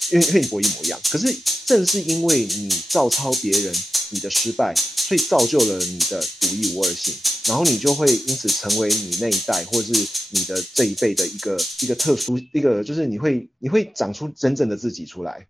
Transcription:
0.01 shaker medium
0.22 shaker medium
0.42 shaker medium
0.64 shaker medium
0.84 shaker medium
1.05 shaker loud
1.26 shaker medium
1.47 shaker medium
1.67 shaker medium
1.88 shaker medium
2.09 shaker medium
2.29 shaker medium
2.50 shaker medium
2.71 shaker medium
2.90 shaker medium
3.12 shaker medium
3.32 shaker medium
3.53 shaker medium
3.74 shaker medium
3.94 shaker loud
4.15 shaker medium
4.35 shaker loud
4.76 shaker medium
4.98 shaker medium
5.18 shaker medium
5.39 shaker medium
5.60 shaker medium
5.80 shaker medium
6.01 shaker loud
6.21 shaker medium
6.42 shaker medium
6.63 shaker medium
6.83 shaker medium
7.04 shaker medium
7.25 shaker medium
7.45 shaker medium
7.66 shaker loud
7.87 shaker medium
8.07 shaker medium
8.28 shaker medium
8.48 shaker medium
8.70 shaker medium
8.90 shaker medium
9.12 shaker medium
9.32 shaker medium
9.53 shaker medium
9.73 shaker medium
9.94 shaker loud
10.05 shaker soft
10.14 shaker medium
10.35 shaker medium
10.56 shaker medium
10.77 shaker medium
10.97 shaker medium
11.18 shaker medium
11.39 shaker soft
11.59 shaker medium
11.69 shaker soft
11.79 shaker medium
12.00 shaker medium
12.20 shaker medium

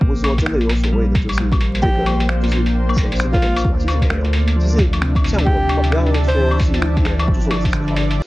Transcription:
0.01 3.63 A#1 medium
0.01 3.65 A#3 medium
0.01 1.72 A#3 medium
0.01 kick loud
0.10 8.22 D5 medium
0.24 open hi-hat medium
0.24 claves medium
0.38 kick medium
0.38 closed hi-hat medium
0.44 4.57 C5 medium
0.44 finger snap loud
0.61 closed hi-hat soft
0.69 open hi-hat medium
0.84 closed hi-hat medium
0.92 2.63 G3 medium
1.15 kick loud
1.15 open hi-hat medium
1.29 closed hi-hat medium
1.29 claves soft
1.38 finger snap loud
1.38 open hi-hat soft
1.52 kick loud
1.52 closed hi-hat soft
1.52 claves soft
1.61 open hi-hat medium
1.75 closed hi-hat medium
1.83 3.54 F3 medium
1.83 2.28 G4 medium
1.83 kick loud
2.06 open hi-hat medium
2.06 claves medium
2.20 closed hi-hat medium
2.29 3.84 A#3 medium
2.29 finger snap loud
2.44 4.00 D4 medium
2.44 closed hi-hat soft
2.52 open hi-hat medium
2.66 open hi-hat soft
2.89 claves medium
2.96 kick loud
2.96 open hi-hat medium
3.12 closed hi-hat medium
3.20 finger snap loud
3.33 3.70 F4 medium
3.33 kick loud
3.33 closed hi-hat soft
3.42 open hi-hat medium
3.56 closed hi-hat medium
3.56 claves medium
3.64 7.27 D2 medium
3.64 8.22 D4 medium
3.64 kick loud
3.88 open hi-hat medium
3.88 claves medium
4.02 8.22 E5 medium
4.02 kick medium
4.02 closed hi-hat medium
4.10 5.81 A3 medium
4.10 finger snap loud
4.25 8.22 A5 medium
4.25 closed hi-hat soft
4.33 open hi-hat medium
4.48 closed hi-hat medium
4.56 6.27 F3 medium
4.78 kick loud
4.78 open hi-hat medium
4.93 closed hi-hat medium
4.93 claves soft
5.01 6.72 C3 medium
5.01 finger snap loud
5.01 open hi-hat soft
5.15 kick loud
5.15 closed hi-hat soft
5.15 claves soft
5.24 open hi-hat medium
5.38 closed hi-hat medium
5.46 5.92 G4 medium
5.46 kick loud
5.69 open hi-hat medium
5.69 claves soft
5.84 closed hi-hat medium
5.92 finger snap loud
6.06 closed hi-hat soft
6.14 open hi-hat medium
6.28 6.60 C5 medium
6.28 open hi-hat soft
6.37 7.47 E3 medium
6.51 claves medium
6.60 kick loud
6.60 open hi-hat medium
6.74 closed hi-hat medium
6.82 finger snap loud
6.97 kick loud
6.97 closed hi-hat soft
7.05 finger snap medium
7.05 open hi-hat medium
7.19 closed hi-hat medium
7.19 claves medium
7.27 8.22 G1 medium
7.27 8.18 F3 medium
7.27 8.22 G4 medium
7.27 kick loud
7.40 8.22 G5 medium
7.51 open hi-hat medium
7.51 claves soft
7.65 kick medium
7.65 closed hi-hat medium
7.73 8.22 D3 medium
7.73 finger snap loud
7.88 closed hi-hat soft
7.96 open hi-hat medium
8.11 closed hi-hat soft
8.19 8.22 F3 medium

